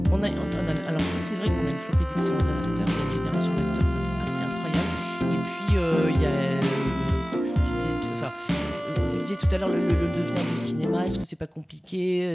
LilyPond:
<<
  \new Staff \with { instrumentName = "Synth keys" } { \time 4/4 \key bes \lydian \tempo 4 = 64 <f c' d' e' a'>4. <f c' d' e' a'>16 r8 <f c' d' e' g'>4~ <f c' d' e' g'>16 <f a c' g' e''>8~ | <f a c' g' e''>4. <f a c' e' g'>16 r8 <f a c' e' g'>16 <f a c' g' e''>4~ <f a c' g' e''>16 <bes c' d' f' bes'>16~ | <bes c' d' f' bes'>8 r4 <bes c' d' f' a'>16 r8 <bes c' d' f' g'>4~ <bes c' d' f' g'>16 <g c' e' f' a'>8 | }
  \new Staff \with { instrumentName = "Tenor saxophone" } { \time 4/4 \key bes \lydian g4 a4 c'4 c'8 f'8~ | f'2. e'4 | f'4 d'4 d'4. r8 | }
  \new Staff \with { instrumentName = "Fingered electric bass" } { \clef bass \time 4/4 \key bes \lydian d,8 a,,16 r16 f,16 r16 a,,16 r8. c,16 a,,8. r16 d,16 | c,8 c16 r16 e,16 r16 c16 r4. c,16 r8 | bes,,8 bes,16 r16 d,16 r16 bes,16 r8. f,16 bes,8. r16 bes,,16 | }
  \new DrumStaff \with { instrumentName = "Drums" } \drummode { \time 4/4 <hh bd>16 hh16 hh16 hh16 <hh sn>16 hh16 <hh bd>16 hh16 <hh bd>16 hh16 <hh bd>16 hh16 <hh sn>16 hh16 hh16 hh16 | <hh bd>16 hh16 hh16 hh16 <hh sn>16 hh16 hh16 hh16 <hh bd>16 hh16 <hh bd>16 hh16 <hh sn>16 hh16 <hh bd>16 hh16 | <hh bd>16 hh16 hh16 hh16 <hh sn>16 hh16 <hh bd>16 hh16 <hh bd>16 hh16 <hh bd>16 hh16 <hh sn>16 hh16 hh16 hh16 | }
>>